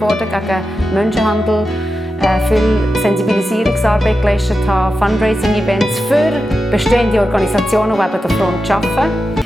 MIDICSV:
0, 0, Header, 1, 4, 480
1, 0, Start_track
1, 0, Tempo, 715137
1, 1722, Time_signature, 4, 2, 24, 8
1, 6321, End_track
2, 0, Start_track
2, 0, Title_t, "Nylon-string guitar"
2, 0, Program_c, 0, 24
2, 64, Note_on_c, 0, 74, 104
2, 746, Note_off_c, 0, 74, 0
2, 784, Note_on_c, 0, 76, 93
2, 1466, Note_off_c, 0, 76, 0
2, 1499, Note_on_c, 0, 74, 91
2, 1976, Note_off_c, 0, 74, 0
2, 1979, Note_on_c, 0, 71, 80
2, 2202, Note_off_c, 0, 71, 0
2, 2210, Note_on_c, 0, 71, 81
2, 2451, Note_off_c, 0, 71, 0
2, 2454, Note_on_c, 0, 74, 76
2, 2671, Note_off_c, 0, 74, 0
2, 2691, Note_on_c, 0, 71, 60
2, 3139, Note_off_c, 0, 71, 0
2, 3655, Note_on_c, 0, 68, 80
2, 3718, Note_off_c, 0, 68, 0
2, 3898, Note_on_c, 0, 71, 100
2, 4582, Note_off_c, 0, 71, 0
2, 4603, Note_on_c, 0, 71, 85
2, 5086, Note_off_c, 0, 71, 0
2, 5089, Note_on_c, 0, 73, 101
2, 5537, Note_off_c, 0, 73, 0
2, 5570, Note_on_c, 0, 73, 99
2, 5900, Note_off_c, 0, 73, 0
2, 5926, Note_on_c, 0, 71, 97
2, 6258, Note_off_c, 0, 71, 0
2, 6289, Note_on_c, 0, 69, 71
2, 6321, Note_off_c, 0, 69, 0
2, 6321, End_track
3, 0, Start_track
3, 0, Title_t, "Steel-string acoustic guitar"
3, 0, Program_c, 1, 25
3, 0, Note_on_c, 1, 52, 78
3, 0, Note_on_c, 1, 56, 83
3, 0, Note_on_c, 1, 59, 83
3, 0, Note_on_c, 1, 64, 94
3, 0, Note_on_c, 1, 66, 86
3, 267, Note_off_c, 1, 56, 0
3, 275, Note_on_c, 1, 56, 64
3, 281, Note_off_c, 1, 52, 0
3, 281, Note_off_c, 1, 59, 0
3, 283, Note_off_c, 1, 64, 0
3, 284, Note_on_c, 1, 59, 56
3, 291, Note_on_c, 1, 64, 69
3, 296, Note_off_c, 1, 66, 0
3, 299, Note_on_c, 1, 66, 61
3, 512, Note_off_c, 1, 56, 0
3, 520, Note_on_c, 1, 56, 59
3, 523, Note_off_c, 1, 59, 0
3, 526, Note_off_c, 1, 64, 0
3, 530, Note_off_c, 1, 66, 0
3, 532, Note_on_c, 1, 59, 59
3, 540, Note_on_c, 1, 64, 59
3, 547, Note_on_c, 1, 66, 69
3, 748, Note_off_c, 1, 56, 0
3, 756, Note_off_c, 1, 59, 0
3, 756, Note_on_c, 1, 56, 60
3, 762, Note_off_c, 1, 64, 0
3, 764, Note_on_c, 1, 59, 56
3, 770, Note_off_c, 1, 66, 0
3, 770, Note_on_c, 1, 64, 65
3, 779, Note_on_c, 1, 66, 63
3, 1101, Note_off_c, 1, 66, 0
3, 1109, Note_on_c, 1, 66, 55
3, 1115, Note_off_c, 1, 64, 0
3, 1119, Note_off_c, 1, 56, 0
3, 1123, Note_off_c, 1, 59, 0
3, 1123, Note_on_c, 1, 64, 54
3, 1133, Note_on_c, 1, 59, 47
3, 1473, Note_on_c, 1, 54, 50
3, 1475, Note_off_c, 1, 66, 0
3, 1477, Note_off_c, 1, 59, 0
3, 1480, Note_on_c, 1, 62, 65
3, 1482, Note_off_c, 1, 64, 0
3, 1489, Note_on_c, 1, 66, 60
3, 1495, Note_on_c, 1, 71, 74
3, 1703, Note_off_c, 1, 54, 0
3, 1705, Note_on_c, 1, 47, 78
3, 1706, Note_off_c, 1, 62, 0
3, 1708, Note_off_c, 1, 66, 0
3, 1711, Note_on_c, 1, 54, 88
3, 1714, Note_on_c, 1, 62, 85
3, 1715, Note_off_c, 1, 71, 0
3, 1716, Note_on_c, 1, 66, 99
3, 1723, Note_on_c, 1, 71, 95
3, 2193, Note_off_c, 1, 47, 0
3, 2193, Note_off_c, 1, 54, 0
3, 2195, Note_off_c, 1, 62, 0
3, 2195, Note_on_c, 1, 54, 57
3, 2202, Note_off_c, 1, 71, 0
3, 2203, Note_on_c, 1, 62, 71
3, 2205, Note_off_c, 1, 66, 0
3, 2208, Note_on_c, 1, 66, 63
3, 2217, Note_on_c, 1, 71, 62
3, 2427, Note_off_c, 1, 54, 0
3, 2435, Note_on_c, 1, 54, 57
3, 2436, Note_off_c, 1, 62, 0
3, 2444, Note_off_c, 1, 66, 0
3, 2444, Note_on_c, 1, 62, 66
3, 2449, Note_off_c, 1, 71, 0
3, 2452, Note_on_c, 1, 66, 62
3, 2462, Note_on_c, 1, 71, 65
3, 2669, Note_off_c, 1, 54, 0
3, 2674, Note_off_c, 1, 62, 0
3, 2677, Note_on_c, 1, 54, 58
3, 2682, Note_off_c, 1, 66, 0
3, 2682, Note_on_c, 1, 62, 66
3, 2690, Note_on_c, 1, 66, 66
3, 2691, Note_off_c, 1, 71, 0
3, 2699, Note_on_c, 1, 71, 62
3, 3026, Note_off_c, 1, 71, 0
3, 3034, Note_on_c, 1, 71, 59
3, 3039, Note_off_c, 1, 54, 0
3, 3039, Note_off_c, 1, 66, 0
3, 3042, Note_off_c, 1, 62, 0
3, 3047, Note_on_c, 1, 66, 52
3, 3058, Note_on_c, 1, 62, 47
3, 3397, Note_off_c, 1, 62, 0
3, 3397, Note_off_c, 1, 71, 0
3, 3398, Note_on_c, 1, 54, 68
3, 3404, Note_off_c, 1, 66, 0
3, 3405, Note_on_c, 1, 62, 68
3, 3411, Note_on_c, 1, 66, 78
3, 3418, Note_on_c, 1, 71, 81
3, 3632, Note_off_c, 1, 54, 0
3, 3635, Note_on_c, 1, 57, 75
3, 3636, Note_off_c, 1, 66, 0
3, 3640, Note_off_c, 1, 62, 0
3, 3642, Note_on_c, 1, 61, 86
3, 3645, Note_on_c, 1, 66, 92
3, 3647, Note_off_c, 1, 71, 0
3, 3649, Note_on_c, 1, 68, 92
3, 4117, Note_off_c, 1, 57, 0
3, 4120, Note_on_c, 1, 57, 69
3, 4122, Note_off_c, 1, 66, 0
3, 4125, Note_off_c, 1, 68, 0
3, 4129, Note_off_c, 1, 61, 0
3, 4131, Note_on_c, 1, 61, 68
3, 4138, Note_on_c, 1, 66, 68
3, 4141, Note_on_c, 1, 68, 73
3, 4347, Note_off_c, 1, 57, 0
3, 4356, Note_off_c, 1, 61, 0
3, 4356, Note_on_c, 1, 57, 61
3, 4364, Note_off_c, 1, 66, 0
3, 4364, Note_on_c, 1, 61, 68
3, 4371, Note_off_c, 1, 68, 0
3, 4373, Note_on_c, 1, 66, 70
3, 4378, Note_on_c, 1, 68, 74
3, 4593, Note_off_c, 1, 57, 0
3, 4601, Note_on_c, 1, 57, 66
3, 4602, Note_off_c, 1, 61, 0
3, 4606, Note_off_c, 1, 66, 0
3, 4609, Note_off_c, 1, 68, 0
3, 4610, Note_on_c, 1, 61, 60
3, 4616, Note_on_c, 1, 66, 64
3, 4620, Note_on_c, 1, 68, 67
3, 4946, Note_off_c, 1, 68, 0
3, 4954, Note_on_c, 1, 68, 66
3, 4961, Note_off_c, 1, 57, 0
3, 4961, Note_off_c, 1, 66, 0
3, 4965, Note_off_c, 1, 61, 0
3, 4969, Note_on_c, 1, 66, 52
3, 4975, Note_on_c, 1, 61, 51
3, 5314, Note_on_c, 1, 57, 53
3, 5317, Note_off_c, 1, 68, 0
3, 5318, Note_off_c, 1, 61, 0
3, 5322, Note_off_c, 1, 66, 0
3, 5326, Note_on_c, 1, 61, 66
3, 5331, Note_on_c, 1, 66, 65
3, 5337, Note_on_c, 1, 68, 65
3, 5557, Note_off_c, 1, 57, 0
3, 5559, Note_on_c, 1, 45, 83
3, 5560, Note_off_c, 1, 61, 0
3, 5561, Note_on_c, 1, 52, 85
3, 5565, Note_off_c, 1, 66, 0
3, 5567, Note_on_c, 1, 57, 82
3, 5568, Note_on_c, 1, 61, 85
3, 5569, Note_off_c, 1, 68, 0
3, 5570, Note_on_c, 1, 64, 89
3, 5575, Note_on_c, 1, 69, 92
3, 6031, Note_off_c, 1, 57, 0
3, 6033, Note_on_c, 1, 57, 62
3, 6038, Note_off_c, 1, 61, 0
3, 6039, Note_off_c, 1, 45, 0
3, 6041, Note_on_c, 1, 61, 61
3, 6045, Note_off_c, 1, 64, 0
3, 6048, Note_on_c, 1, 64, 66
3, 6052, Note_off_c, 1, 69, 0
3, 6055, Note_on_c, 1, 69, 71
3, 6272, Note_off_c, 1, 57, 0
3, 6279, Note_off_c, 1, 61, 0
3, 6280, Note_on_c, 1, 57, 69
3, 6284, Note_off_c, 1, 64, 0
3, 6287, Note_off_c, 1, 69, 0
3, 6287, Note_on_c, 1, 61, 62
3, 6292, Note_on_c, 1, 64, 66
3, 6321, Note_off_c, 1, 52, 0
3, 6321, Note_off_c, 1, 57, 0
3, 6321, Note_off_c, 1, 61, 0
3, 6321, Note_off_c, 1, 64, 0
3, 6321, End_track
4, 0, Start_track
4, 0, Title_t, "Upright bass"
4, 0, Program_c, 2, 32
4, 0, Note_on_c, 2, 40, 95
4, 495, Note_off_c, 2, 40, 0
4, 526, Note_on_c, 2, 40, 89
4, 745, Note_off_c, 2, 40, 0
4, 766, Note_on_c, 2, 40, 91
4, 1457, Note_off_c, 2, 40, 0
4, 1487, Note_on_c, 2, 35, 87
4, 1937, Note_off_c, 2, 35, 0
4, 2449, Note_on_c, 2, 35, 92
4, 3618, Note_off_c, 2, 35, 0
4, 3648, Note_on_c, 2, 33, 94
4, 4337, Note_off_c, 2, 33, 0
4, 4368, Note_on_c, 2, 33, 104
4, 4585, Note_off_c, 2, 33, 0
4, 4605, Note_on_c, 2, 33, 88
4, 5296, Note_off_c, 2, 33, 0
4, 5562, Note_on_c, 2, 33, 98
4, 6254, Note_off_c, 2, 33, 0
4, 6284, Note_on_c, 2, 33, 96
4, 6321, Note_off_c, 2, 33, 0
4, 6321, End_track
0, 0, End_of_file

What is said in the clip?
wurde gegen Menschenhandel, äh, viel Sensibilisierungsarbeit geleistet habe, Fundraising-Events für bestehende Organisationen, die eben der Front arbeiten.